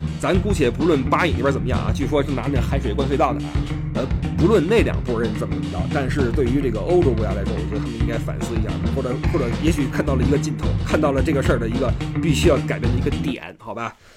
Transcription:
Already playing: F3
0.07 open hi-hat
0.22 muted fingered electric bass stroke, muted clean electric guitar stroke
0.35 F1 F3, kick, closed hi-hat
0.50 kick
0.63 F3, closed hi-hat
0.80 snare
0.92 D#3, snare, closed hi-hat
1.05 F2 D3
1.18 open hi-hat
1.32 F2 D3
1.46 D#3, closed hi-hat
1.60 F1
1.72 F1 F3, snare, closed hi-hat
1.89 kick
2.00 F1 D#3, closed hi-hat
2.18 F3
2.28 snare, closed hi-hat
2.43 D#3, closed hi-hat
2.55 C2 F3, kick, closed hi-hat
2.72 kick
2.83 F3, closed hi-hat
2.98 snare, closed hi-hat
3.12 muted clean electric guitar stroke, closed hi-hat
3.29 D3
3.39 open hi-hat
3.54 F1 D3, kick, snare, closed hi-hat
3.66 closed hi-hat
3.70 D#3
3.95 F3, snare, closed hi-hat
4.11 F1, kick
4.22 F2 D#3, closed hi-hat
4.38 D#2 F3, snare
4.50 open hi-hat
4.66 D#3, muted fingered electric bass stroke
4.78 F1 F3, kick, closed hi-hat
4.94 kick
5.06 F3, snare, closed hi-hat
5.23 snare
5.35 D#3, closed hi-hat
5.51 F2 D3, snare
5.62 snare, open hi-hat
5.78 F2 C3
5.91 D#3, snare, closed hi-hat
6.07 F1
6.18 F1 F3, snare, closed hi-hat
6.34 kick
6.46 F1 D#3, closed hi-hat
6.61 F3
6.74 closed hi-hat
6.89 D#3, closed hi-hat
7.02 C2 F3, kick, closed hi-hat
7.18 kick, snare
7.30 F3, closed hi-hat
7.45 snare, closed hi-hat
7.57 D#3, closed hi-hat
7.72 D3, snare
7.85 open hi-hat
8.00 F1 D3, kick, closed hi-hat
8.13 D#3, closed hi-hat
8.41 F3, snare, closed hi-hat
8.56 F1, kick
8.69 F2 D#3, snare, closed hi-hat
8.84 D#2 F3, snare
8.97 open hi-hat
9.12 D#3, muted fingered electric bass stroke
9.23 F1 F3, kick, crash
9.39 closed hi-hat
9.51 F3, snare, closed hi-hat
9.67 kick, snare, closed hi-hat
9.78 D#3, closed hi-hat
9.94 D3
10.07 D#2, closed hi-hat
10.22 D3, kick, snare, closed hi-hat
10.34 D#3, closed hi-hat
10.63 G#1 F3, kick, snare, closed hi-hat
10.78 F1, snare, closed hi-hat
10.90 F2 D#3, closed hi-hat
11.05 F3
11.18 F2, kick, closed hi-hat
11.33 D#3, closed hi-hat
11.45 F1 F3, kick, closed hi-hat
11.72 F3, snare, closed hi-hat
11.89 kick, closed hi-hat
12.00 D#3, closed hi-hat
12.15 D3
12.28 D#2, open hi-hat
12.43 D3, kick, snare
12.56 D#3, closed hi-hat
12.72 closed hi-hat
12.84 G#1 F3, kick, snare, closed hi-hat
12.99 F1, snare
13.12 F2 D#3, closed hi-hat
13.28 F3

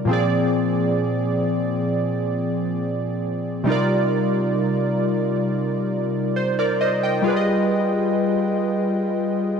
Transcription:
0.05 A#2 F3 C4
0.11 G#4 D5
3.64 C3 G3 D#4
3.69 F4 A#4 D5
6.36 C5
6.59 A#4 D5
6.81 C5 D#5
7.03 D#5 G5
7.22 G3 F4 G#4
7.28 B4 D5
7.36 D#5

